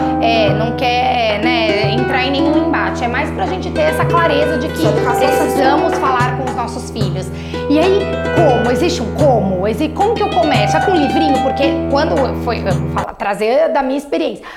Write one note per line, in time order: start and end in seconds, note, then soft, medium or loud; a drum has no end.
0.00 1.82 E2 medium
0.00 0.41 C4 medium
0.00 0.97 D#4 medium
0.08 darbuka ka soft
0.22 darbuka ka soft
0.35 2.00 B3 medium
0.35 darbuka ka soft
0.48 darbuka dum medium
0.89 darbuka ka soft
1.30 darbuka tek medium
1.43 2.38 E4 medium
1.69 2.04 G4 loud
1.69 darbuka ka soft
1.83 6.21 E2 medium
1.83 darbuka dum medium
1.98 3.28 F#4 medium
2.12 darbuka tek medium
2.25 darbuka ka soft
2.38 2.51 E4 medium
2.38 darbuka ka soft
2.45 2.59 D#4 medium
2.53 3.93 E4 medium
2.53 darbuka ka soft
3.07 darbuka ka soft
3.48 darbuka tek medium
3.76 3.94 C5 medium
3.88 4.17 B4 medium
3.88 darbuka ka soft
4.02 darbuka dum medium
4.10 4.83 A4 medium
4.17 4.48 B4 medium
4.29 darbuka tek medium
4.42 4.75 C5 medium
4.42 darbuka ka soft
4.57 darbuka ka soft
4.69 5.21 B4 medium
4.83 5.09 A4 medium
4.83 darbuka dum medium
4.97 5.44 G4 medium
5.09 5.33 A4 medium
5.22 6.31 B4 medium
5.22 darbuka ka soft
5.33 6.50 A4 medium
5.38 darbuka ka soft
5.44 5.61 G4 medium
5.51 darbuka ka soft
5.55 5.77 F#4 medium
5.64 7.03 E4 medium
5.64 darbuka tek medium
5.78 5.97 F#4 medium
5.78 darbuka ka medium
5.92 darbuka tek medium
5.97 6.11 F#4 medium
6.05 7.31 G4 medium
6.05 darbuka ka medium
6.20 10.54 E2 medium
6.20 riq medium
6.20 darbuka dum medium
6.47 riq soft
6.47 darbuka tek medium
6.74 riq soft
6.74 darbuka ka soft
6.89 darbuka ka soft
7.01 riq medium
7.01 darbuka dum medium
7.43 darbuka ka soft
7.54 8.19 B4 medium
7.54 riq soft
7.81 8.06 D#5 medium
7.81 riq soft
7.81 darbuka tek medium
8.00 8.92 E5 medium
8.13 8.31 C5 medium
8.24 8.49 B4 medium
8.24 riq soft
8.24 darbuka ka soft
8.36 9.53 A4 medium
8.36 riq medium
8.36 darbuka dum loud
8.49 9.58 B4 medium
8.64 riq soft
8.64 darbuka tek medium
8.78 riq soft
8.78 darbuka ka soft
8.92 riq soft
8.92 darbuka ka soft
9.08 darbuka ka soft
9.19 riq medium
9.19 darbuka dum loud
9.74 riq soft
10.00 riq soft
10.00 darbuka tek medium
10.16 10.38 D#5 medium
10.32 11.24 E5 medium
10.42 10.61 F#5 medium
10.42 riq soft
10.42 darbuka ka soft
10.54 13.04 E2 medium
10.54 10.75 G5 medium
10.54 riq medium
10.54 darbuka dum loud
10.69 11.02 F#5 medium
10.81 riq soft
10.81 darbuka tek medium
10.94 11.09 G5 loud
10.94 riq soft
10.94 darbuka ka soft
11.03 11.80 A5 medium
11.08 11.93 G5 loud
11.08 riq soft
11.08 darbuka ka soft
11.24 darbuka ka soft
11.29 11.41 D#5 medium
11.35 12.27 E5 medium
11.35 riq medium
11.63 13.02 E4 medium
11.77 darbuka ka soft
11.90 riq soft
12.16 riq soft
12.16 darbuka tek medium
12.57 riq soft
12.57 darbuka ka soft
12.71 riq medium
12.71 darbuka dum medium
12.85 darbuka ka soft
12.98 riq medium
12.98 darbuka tek medium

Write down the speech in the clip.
é, não quer né, entrar em nenhum embate. É mais pra gente ter essa clareza de que precisamos sexual. falar com os nossos filhos. E aí, como? Existe um como? Como que eu começo? É com um livrinho? Porque quando foi, eu vou falar, trazer da minha experiência.